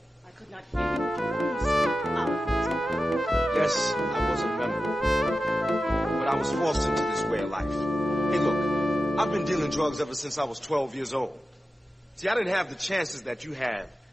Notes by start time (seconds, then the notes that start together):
0.72 D2 F4, davul low
0.77 D4
0.95 F3 D4 A4, davul high
1.00 F4
1.08 davul high
1.17 A1 B4, davul high
1.21 F4
1.31 A4 C5
1.38 F3 D4, davul high
1.53 G#4 B4
1.60 D2, davul low
1.65 A4 D5
1.81 F3 D4, davul high
1.86 G#4 B4
1.95 davul high
2.03 E2 F4 A4, davul high
2.25 F3 D4 G#4, davul high
2.29 E4
2.45 A1 G#4, davul low
2.50 E4
2.66 E3 C4 B4
2.71 G#4, davul high
2.83 davul high
2.87 E2 C5
2.91 A4, davul high
2.99 D5
3.03 B4
3.09 E3 C4, davul high
3.16 C5
3.24 A4 E5
3.29 E1 B4
3.33 davul low
3.46 D5, davul high
3.52 G#1 E3 G#3 B4, davul high
3.67 davul high
3.74 B1 G#4 C5, davul high
3.88 davul high
3.93 D2 E3 G#3 G#4 B4
3.99 davul high
4.12 D2 A4, davul high
4.17 F4, davul low
4.36 F3 A3 E4 G#4
4.42 davul high
4.53 davul high
4.58 A1 B4
4.62 F4, davul high
4.69 A4 C5
4.79 F3 A3 G#4 B4
4.85 davul high
5.01 D2 A4 C5
5.05 davul low
5.22 F3 A3 B4 D5 E5
5.28 C5, davul high
5.35 A4, davul high
5.40 C5
5.44 A1 A4, davul high
5.62 E5
5.67 F3 A3 C5, davul high
5.82 E4
5.87 A1 C4, davul low
6.05 E3 G#4
6.09 C4 E4
6.22 davul high
6.28 C#2 E4 A4, davul high
6.41 G#4 B4
6.51 E3 C4 A4 C5, davul high
6.64 E4 G#4
6.73 D2 A4, davul low
6.78 F4
6.87 davul high
6.94 F3 D4, davul high
7.09 davul high
7.15 A1, davul high
7.31 davul high
7.36 F3 D4, davul high
7.50 davul high
7.56 D2 F3 A3 D4 D5, davul low